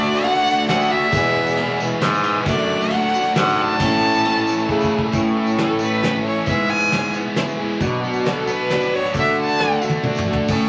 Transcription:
Already playing: bass clarinet D2, steel-string acoustic guitar D3 A3 D4 F#4, tonewheel organ F#4 D5 A5, fiddle D5
0.14 tambourine
0.22 steel-string acoustic guitar D3 A3 D4 F#4, fiddle F#5, ride
0.46 tambourine
0.67 bass clarinet D2, steel-string acoustic guitar D3 A3 D4 F#4, fiddle F#5, snare, ride
0.80 tambourine
0.90 steel-string acoustic guitar A3 D4 F#4, fiddle E5
1.12 bass clarinet E2, steel-string acoustic guitar E2 B2 E3 G#3 B3 G#4, tonewheel organ G#4 E5 B5, kick, ride, tambourine
1.46 tambourine
1.57 steel-string acoustic guitar E3 G#3 B3, ride
1.61 steel-string acoustic guitar G#4
1.80 steel-string acoustic guitar E3 G#3 B3 G#4, tambourine
2.01 overdriven electric guitar E2 B2, bass clarinet G#2, steel-string acoustic guitar E3 G#3 B3 G#4, snare, ride
2.14 tambourine
2.23 ride
2.46 bass clarinet F#2, steel-string acoustic guitar F#3 A3 D4 F#4, tonewheel organ A4 F#5 D6, fiddle D5, kick, ride, tambourine
2.81 tambourine
2.90 steel-string acoustic guitar F#3 A3 D4, fiddle F#5, ride
2.95 steel-string acoustic guitar F#4
3.14 steel-string acoustic guitar A3 D4 F#4, tambourine
3.35 bass clarinet G#2, steel-string acoustic guitar F#3 D4 F#4, overdriven electric guitar A3, snare, ride
3.39 fiddle F#5
3.47 tambourine
3.62 fiddle A5
3.79 steel-string acoustic guitar A2 E3 A3 C#4 E4, bass clarinet A2, tonewheel organ A4 E5 C#6, overdriven electric guitar A4, kick, ride, tambourine
4.13 tambourine
4.24 steel-string acoustic guitar E3 A3 C#4 E4, ride
4.47 tambourine
4.68 overdriven electric guitar A2 A4, bass clarinet C#3, steel-string acoustic guitar E3 A3 C#4 E4, kick, tambourine
4.80 kick, tambourine
4.99 kick
5.12 steel-string acoustic guitar A2 E3 A3 C#4 E4, bass clarinet A2, tonewheel organ A4 E5 C#6, kick, closed hi-hat, tambourine
5.37 overdriven electric guitar A3
5.46 tambourine
5.57 steel-string acoustic guitar E3 A3 C#4 E4, snare, closed hi-hat
5.61 fiddle A4
5.79 steel-string acoustic guitar C#4 E4, fiddle B4, tambourine
5.83 steel-string acoustic guitar A3
6.02 steel-string acoustic guitar E3 A3 C#4 E4, snare, closed hi-hat
6.26 overdriven electric guitar E3, fiddle C#5
6.45 bass clarinet G#2, steel-string acoustic guitar G#3 B3 E4 G#4, tonewheel organ G#4 B5, fiddle E5, kick, closed hi-hat, tambourine
6.69 overdriven electric guitar B3, fiddle G#5, tambourine
6.80 tambourine
6.91 steel-string acoustic guitar G#3 B3 E4 G#4, snare, closed hi-hat
7.13 steel-string acoustic guitar B3 E4 G#4, tambourine
7.36 steel-string acoustic guitar G#3 B3 E4 G#4, snare, closed hi-hat
7.47 tambourine
7.57 overdriven electric guitar G#3, steel-string acoustic guitar B3 E4 G#4
7.80 steel-string acoustic guitar B2 F#3 B3 D4 F#4, bass clarinet B2, tonewheel organ B4 F#5 D6, kick, closed hi-hat, tambourine
8.03 overdriven electric guitar B3, tambourine
8.14 tambourine
8.24 steel-string acoustic guitar F#3 B3 D4 F#4, snare, closed hi-hat
8.29 fiddle A4
8.47 steel-string acoustic guitar B3 D4 F#4, tambourine
8.51 fiddle B4
8.69 steel-string acoustic guitar F#3 B3 D4 F#4, snare, closed hi-hat
8.80 tambourine
8.92 overdriven electric guitar F#3, steel-string acoustic guitar B3 D4 F#4, fiddle C#5
9.14 steel-string acoustic guitar D3 A3 D4 F#4, bass clarinet D3, tonewheel organ A4 F#5, kick, closed hi-hat, tambourine
9.19 fiddle E5
9.38 overdriven electric guitar A3, fiddle A5
9.48 tambourine
9.59 steel-string acoustic guitar D3 A3 D4 F#4, snare
9.71 tambourine
9.81 steel-string acoustic guitar A3 D4 F#4, tambourine
9.89 high tom
10.03 steel-string acoustic guitar D3 A3 D4 F#4, mid tom, tambourine
10.15 mid tom, tambourine
10.26 overdriven electric guitar D3, steel-string acoustic guitar A3 D4 F#4
10.33 floor tom
10.48 steel-string acoustic guitar A2 E3 A3 C#4 A4, bass clarinet A2, tonewheel organ E5 C#6, kick, crash, tambourine

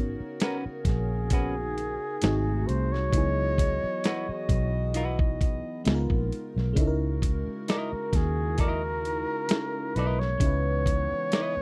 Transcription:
Already playing: fingered electric bass G#1, woodwind section C#3 B3 F#4 A#4, fm electric piano B3 C#4 D#4 F#4 A#4 C#5
0.20 muted fingered electric bass stroke
0.40 clean electric guitar C#4 F#4 B4, flugelhorn A#4, snare, closed hi-hat
0.66 muted fingered electric bass stroke
0.85 fingered electric bass A#1, flugelhorn G#4, kick, snare, closed hi-hat
1.30 clean electric guitar C#4 F#4 B4, kick, closed hi-hat
1.78 closed hi-hat
2.21 fingered electric bass G#1, woodwind section C3 A3 F#4, fm electric piano A3 C4 D#4 F#4, snare, closed hi-hat
2.25 fm electric piano G#4
2.67 fingered electric bass C2, flugelhorn C5, closed hi-hat
2.92 flugelhorn C#5, snare
3.10 fingered electric bass C#2, woodwind section E3 B3 F#4 D#5, fm electric piano F#3 B3 D#4, kick, closed hi-hat
3.16 fm electric piano E4 G#4
3.58 kick, closed hi-hat
3.84 muted fingered electric bass stroke
4.04 clean electric guitar E4 F#4 B4, snare, closed hi-hat
4.29 muted fingered electric bass stroke
4.49 fingered electric bass B1, kick, closed hi-hat
4.94 clean electric guitar E4 F#4 B4, closed hi-hat
5.19 kick
5.41 kick, closed hi-hat
5.84 fingered electric bass C#2, woodwind section C#3 F4 A#4, fm electric piano G#3 B3 D#4 F4, snare, closed hi-hat
5.89 fm electric piano G#4
5.95 fm electric piano A#4
6.10 fingered electric bass A#1, kick
6.32 closed hi-hat
6.56 fingered electric bass B1, snare
6.73 fingered electric bass C#2, fm electric piano G#3 C#4, woodwind section G#3 F#4, kick, closed hi-hat
6.77 fm electric piano D#4 E4 A4
6.87 fm electric piano A#4
7.22 kick, closed hi-hat
7.47 muted fingered electric bass stroke
7.68 clean electric guitar E4 A#4 D#5, flugelhorn A#4, snare, closed hi-hat
7.93 muted fingered electric bass stroke
8.13 fingered electric bass D#2, flugelhorn G#4, kick, snare, closed hi-hat
8.58 clean electric guitar E4 A#4 D#5, flugelhorn A#4, kick, closed hi-hat
9.05 closed hi-hat
9.48 fm electric piano G#3 C#4 D#4 E4 A4, muted clean electric guitar stroke, snare, closed hi-hat
9.59 fm electric piano A#4
9.95 fingered electric bass B1, clean electric guitar E4 A#4 D#5, flugelhorn B4, closed hi-hat
10.19 flugelhorn C#5, snare
10.38 fingered electric bass C#2, woodwind section E3 B3, fm electric piano G#3 C#4, kick, closed hi-hat
10.42 fm electric piano D#4 E4 B4
10.86 kick, closed hi-hat
11.12 muted fingered electric bass stroke
11.32 clean electric guitar E4 B4 D#5, snare, closed hi-hat
11.57 muted fingered electric bass stroke

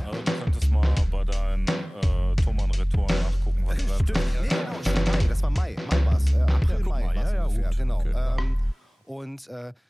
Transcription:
0.13 snare
0.26 snare, closed hi-hat
0.47 kick
0.62 sub bass C#2, closed hi-hat
0.83 snare
0.97 sub bass D#1, kick, closed hi-hat
1.32 closed hi-hat
1.67 snare, closed hi-hat
2.03 sub bass F#1, kick, closed hi-hat
2.38 kick, closed hi-hat
2.59 closed hi-hat
2.73 sub bass F1, closed hi-hat
2.94 kick
3.09 snare, open hi-hat
3.79 sub bass D#1, closed hi-hat
4.00 kick
4.15 snare, open hi-hat
4.50 snare, closed hi-hat
4.72 snare
4.85 sub bass F#1, snare, closed hi-hat
4.96 snare, closed hi-hat
5.06 snare, closed hi-hat
5.13 snare, closed hi-hat
5.20 kick, closed hi-hat
5.56 kick, closed hi-hat
5.77 snare
5.91 sub bass C#2, snare, closed hi-hat
6.12 kick
6.27 closed hi-hat
6.48 snare
6.62 sub bass D#1, kick
8.38 cross-stick

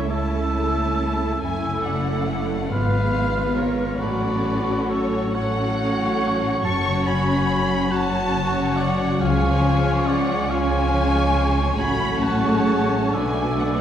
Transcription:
Already playing: double bass section C#2, cello section C#3, harp C#3 A3 C#4 E4 C#5, french horn section A3, viola section C#4, oboe C#5, violin section E5
0.10 french horn section A3 E4, viola section A3 C#4, violin section E4 A4 A5, clarinet A4, harp C#5, oboe E5, flute E6
0.34 harp E4
0.56 harp C#4
0.78 harp A3
1.21 harp A3
1.41 double bass section F#1, cello section F#2, harp F#2, french horn section A3 E4, viola section A3 C#4, violin section E4 A4 G#5, clarinet A4, oboe E5, flute E6
1.64 harp C#3
1.84 harp A3, oboe D5, violin section F#5
2.28 harp C#5
2.48 harp E4
2.69 double bass section G#1, harp G#2, cello section G#2, viola section G#3 B3, french horn section B3 F4, violin section F4 B4 F5, oboe B4, clarinet B4, flute F6
2.91 harp G#3
3.34 harp F4
3.56 oboe A#4, harp B4, violin section C#5
3.78 harp F4
3.99 double bass section A1, cello section A2, harp A2, french horn section F#3 C#4, viola section F#3 C#4, violin section F#4 A4 D5, clarinet F#4, oboe B4, flute C#6
4.20 harp A3
4.43 harp F#3
4.88 oboe A4, violin section C#5, harp C#5
5.13 harp C#4
5.35 french horn section F#3 C#4, viola section F#3 C#4, violin section F#4 A4 F#5, clarinet F#4, oboe C#5, harp C#5, flute C#6
5.58 harp C#4
6.01 harp F#3
6.22 harp A3
6.43 harp F#3
6.64 double bass section F#1, harp F#2, cello section F#2, viola section F#3 C#4, french horn section F#3 C#4, violin section F#4 C#5 C#6, clarinet F#4, oboe A5, flute C#6
6.86 harp C#3
7.07 harp F#3, oboe G#5, violin section B5
7.28 harp C#4
7.49 harp C#5
7.71 harp C#4
7.90 viola section F#3 C#4, french horn section F#3 C#4, violin section F#4 C#5 A5, clarinet F#4, oboe F#5, flute C#6
8.13 harp C#4
8.34 harp C#3
8.56 harp F#3
8.77 harp C#3, oboe D5, violin section F#5
8.99 harp F#3
9.21 double bass section C#2, cello section C#3, harp C#3, viola section F3 C#4, french horn section F3 C#4, clarinet F4, violin section G#4 C#5 G#5, oboe F5, flute C#6
9.44 harp F3
9.86 harp C#5
10.07 oboe D5, violin section F#5
10.27 harp C#5
10.48 viola section F3 C#4, french horn section F3 C#4, harp F4, clarinet F4, violin section G#4 C#5 G#5, oboe F5, flute C#6
10.71 harp C#5
10.93 harp F3
11.15 viola section G#3
11.35 harp F3
11.78 double bass section A1, harp A2, cello section A2, french horn section F#3 C#4, viola section A3 C#4, clarinet F#4, violin section F#4 C#5 B5, oboe G#5, flute C#6
12.00 harp A3
12.23 harp F#3, oboe F#5, violin section A5
12.45 french horn section G#3, harp C#4, clarinet G#4
12.67 harp C#5
13.11 double bass section B1, harp B2, cello section B2, french horn section A3 D4, viola section A3 D4, violin section F#4 B4 G#5, clarinet A4, oboe E5, flute D6
13.36 harp F#3
13.59 harp A3, oboe D5, violin section F#5
13.68 violin section G#5
13.76 violin section F#5

